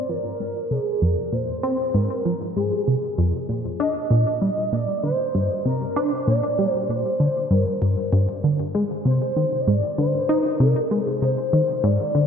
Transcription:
0.00 0.11 C5 loud
0.09 0.18 F3 medium
0.09 0.73 A#4 loud
0.40 0.54 G#2 medium
0.71 0.79 C3 medium
0.71 1.03 G#4 medium
1.02 1.16 F2 medium
1.02 1.34 A#4 medium
1.32 1.54 A#2 medium
1.32 1.96 C5 loud
1.63 1.78 C4 loud
1.94 2.09 G#2 medium
1.94 2.55 A#4 medium
2.25 2.34 F3 medium
2.56 2.71 G#2 medium
2.56 3.45 G#4 medium
2.88 2.96 C3 medium
3.18 3.32 F2 loud
3.49 3.70 A#2 medium
3.80 3.94 D4 medium
3.80 4.74 D#5 loud
4.11 4.25 A#2 loud
4.42 4.50 G3 medium
4.72 4.87 A#2 medium
4.72 5.03 D5 loud
5.03 5.12 D3 medium
5.03 5.62 C5 loud
5.35 5.49 G2 loud
5.65 5.87 C3 medium
5.65 5.98 A#4 medium
5.96 6.11 D4 medium
5.96 6.27 C5 medium
6.27 6.42 A#2 loud
6.27 6.71 D5 loud
6.59 6.67 G3 medium
6.71 6.90 C5 loud
6.89 7.03 A#2 medium
6.89 7.53 C5 medium
7.20 7.29 D3 medium
7.51 7.65 G2 medium
7.51 8.44 A#4 medium
7.82 7.96 G2 medium
8.13 8.27 G2 loud
8.44 8.65 D3 medium
8.75 8.83 G#3 medium
9.05 9.20 C3 medium
9.05 9.62 C5 medium
9.36 9.45 D#3 medium
9.61 9.69 D#5 medium
9.68 9.82 G#2 loud
9.68 9.98 D5 medium
9.98 10.20 D3 medium
9.98 10.43 C5 medium
10.29 10.44 D#4 loud
10.43 10.57 A#4 medium
10.60 10.74 C3 loud
10.60 11.05 A#4 medium
10.91 11.00 G#3 medium
11.05 11.18 G#4 medium
11.22 11.36 C3 medium
11.22 11.86 C5 loud
11.53 11.62 D#3 medium
11.84 11.98 G#2 medium
11.84 12.26 D5 loud
12.15 12.26 D3 medium

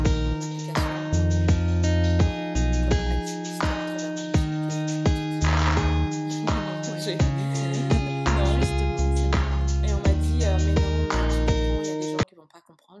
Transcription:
0.00 0.32 A#1 medium
0.00 1.48 D#3 medium
0.00 0.76 D#4 medium
0.05 1.55 A#4 medium
0.05 kick medium
0.05 open hi-hat medium
0.05 shaker medium
0.41 shaker medium
0.50 open hi-hat medium
0.59 shaker medium
0.76 1.83 D#4 medium
0.76 kick loud
0.76 clap medium
0.76 open hi-hat medium
0.76 shaker soft
0.95 open hi-hat soft
1.12 2.29 F2 loud
1.12 shaker medium
1.30 open hi-hat medium
1.30 shaker medium
1.48 4.33 F3 medium
1.48 kick medium
1.48 open hi-hat medium
1.48 shaker soft
1.67 open hi-hat soft
1.84 2.55 D#4 medium
1.84 shaker medium
2.03 open hi-hat medium
2.19 2.90 G#4 medium
2.19 kick loud
2.19 open hi-hat medium
2.19 shaker soft
2.55 3.18 B1 medium
2.55 3.62 D#4 medium
2.55 shaker medium
2.73 open hi-hat medium
2.73 shaker medium
2.90 5.05 G#4 medium
2.90 kick medium
2.90 open hi-hat medium
2.90 shaker medium
3.27 shaker medium
3.44 open hi-hat medium
3.44 shaker medium
3.61 4.69 D#4 medium
3.61 kick medium
3.61 clap medium
3.61 open hi-hat medium
3.61 shaker soft
3.80 open hi-hat soft
3.99 shaker medium
4.17 open hi-hat medium
4.17 shaker medium
4.34 7.19 D#3 medium
4.34 kick loud
4.34 open hi-hat medium
4.34 shaker soft
4.52 open hi-hat soft
4.70 5.40 D#4 medium
4.70 shaker medium
4.88 open hi-hat medium
4.88 shaker medium
5.05 5.76 G#4 medium
5.05 kick loud
5.05 open hi-hat medium
5.05 shaker soft
5.41 6.04 D#2 medium
5.41 6.47 D#4 medium
5.41 shaker medium
5.45 clap soft
5.50 clap soft
5.54 clap soft
5.58 clap medium
5.58 open hi-hat medium
5.58 shaker medium
5.63 clap medium
5.67 clap medium
5.71 clap medium
5.77 7.90 G#4 medium
5.77 kick medium
5.77 open hi-hat medium
5.77 shaker soft
6.12 shaker medium
6.29 open hi-hat soft
6.29 shaker medium
6.48 7.27 D#4 medium
6.48 kick medium
6.48 clap medium
6.48 open hi-hat medium
6.48 shaker soft
6.66 open hi-hat soft
6.83 shaker medium
7.01 open hi-hat medium
7.01 shaker medium
7.19 10.04 C#3 medium
7.19 kick loud
7.19 open hi-hat medium
7.19 shaker soft
7.38 open hi-hat soft
7.54 8.25 F4 medium
7.54 shaker medium
7.74 open hi-hat soft
7.74 shaker medium
7.90 8.60 G#4 medium
7.90 kick loud
7.90 open hi-hat medium
7.90 shaker soft
8.09 open hi-hat soft
8.26 8.89 C#2 medium
8.26 9.32 F4 medium
8.26 clap medium
8.26 shaker medium
8.45 open hi-hat medium
8.45 shaker medium
8.61 10.12 G#4 medium
8.61 kick loud
8.61 open hi-hat medium
8.61 shaker soft
8.98 9.97 C#2 medium
8.98 shaker medium
9.16 open hi-hat medium
9.16 shaker medium
9.33 10.12 F4 medium
9.33 kick loud
9.33 clap medium
9.33 open hi-hat medium
9.33 shaker soft
9.51 open hi-hat soft
9.68 shaker medium
9.88 shaker medium
10.04 11.04 D#2 medium
10.04 12.23 D#3 medium
10.04 kick loud
10.04 open hi-hat medium
10.04 shaker soft
10.23 open hi-hat soft
10.41 11.12 D#4 medium
10.41 shaker medium
10.58 open hi-hat medium
10.58 shaker medium
10.76 11.46 A#4 medium
10.76 kick loud
10.76 open hi-hat medium
10.76 shaker soft
11.11 11.76 A#1 medium
11.11 12.19 D#4 medium
11.11 clap medium
11.11 shaker medium
11.29 open hi-hat medium
11.29 shaker medium
11.48 12.23 A#4 medium
11.48 kick loud
11.48 open hi-hat medium
11.48 shaker soft
11.84 shaker medium
12.01 open hi-hat medium
12.01 shaker medium
12.19 12.23 D#4 medium
12.19 kick loud
12.19 clap medium
12.19 open hi-hat medium
12.19 shaker soft

